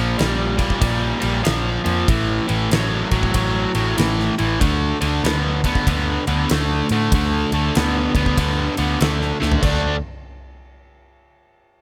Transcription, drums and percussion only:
0.19 snare, ride
0.59 kick, ride
0.70 kick
0.82 kick, ride
1.22 ride
1.45 snare, ride
1.86 ride
2.08 kick, ride
2.49 ride
2.71 snare, ride
3.11 kick, ride
3.23 kick
3.34 kick, ride
3.75 ride
3.98 snare, ride
4.20 snare
4.39 ride
4.61 kick, ride
5.02 ride
5.25 snare, ride
5.64 kick, ride
5.75 kick
5.87 kick, ride
6.27 ride
6.49 snare, ride
6.89 ride
7.12 kick, ride
7.52 ride
7.75 snare, ride
8.15 kick, ride
8.26 kick
8.37 kick, ride
8.77 ride
9.01 snare, ride
9.22 snare
9.42 snare
9.52 floor tom
9.63 kick, crash

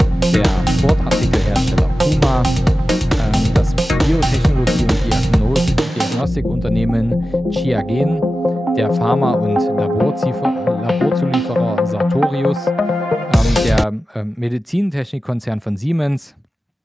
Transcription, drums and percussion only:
0.00 kick, closed hi-hat
0.22 open hi-hat
0.34 closed hi-hat
0.45 kick, snare, closed hi-hat
0.67 open hi-hat
0.79 closed hi-hat
0.89 kick, closed hi-hat
1.11 open hi-hat
1.23 closed hi-hat
1.33 kick, snare, closed hi-hat
1.56 open hi-hat
1.67 closed hi-hat
1.78 kick, closed hi-hat
2.00 open hi-hat
2.12 closed hi-hat
2.22 kick, snare, closed hi-hat
2.45 open hi-hat
2.56 closed hi-hat
2.67 kick, closed hi-hat
2.89 open hi-hat
3.01 closed hi-hat
3.11 kick, snare, closed hi-hat
3.34 open hi-hat
3.45 closed hi-hat
3.56 kick, closed hi-hat
3.78 open hi-hat
3.90 closed hi-hat
4.00 kick, snare, closed hi-hat
4.22 open hi-hat
4.34 closed hi-hat
4.45 kick, closed hi-hat
4.67 open hi-hat
4.79 closed hi-hat
4.89 kick, snare, closed hi-hat
5.11 open hi-hat
5.23 closed hi-hat
5.34 kick, closed hi-hat
5.56 open hi-hat
5.68 closed hi-hat
5.78 snare, closed hi-hat
6.00 open hi-hat
6.12 closed hi-hat
6.22 crash
6.45 open hi-hat
6.89 open hi-hat
7.34 open hi-hat
7.78 open hi-hat
8.22 open hi-hat
8.67 open hi-hat
9.11 open hi-hat
9.56 open hi-hat
10.00 open hi-hat
10.45 open hi-hat
10.89 open hi-hat
11.34 open hi-hat
13.34 kick, closed hi-hat, crash
13.56 open hi-hat
13.67 closed hi-hat
13.78 kick, snare, closed hi-hat

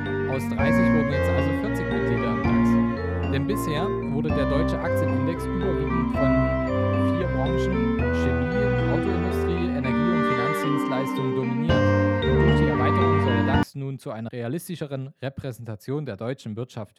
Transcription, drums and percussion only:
0.06 frame drum
0.59 frame drum
1.12 frame drum
1.39 frame drum
1.91 frame drum
2.45 frame drum
3.24 frame drum
3.51 frame drum
3.77 frame drum
4.03 frame drum
4.30 frame drum
4.83 frame drum
5.10 frame drum
5.63 frame drum
6.14 frame drum
6.67 frame drum
6.94 frame drum
7.46 frame drum
7.99 frame drum
8.52 frame drum
8.79 frame drum
9.31 frame drum
11.69 frame drum
12.22 frame drum
12.48 frame drum
13.01 frame drum
13.54 frame drum

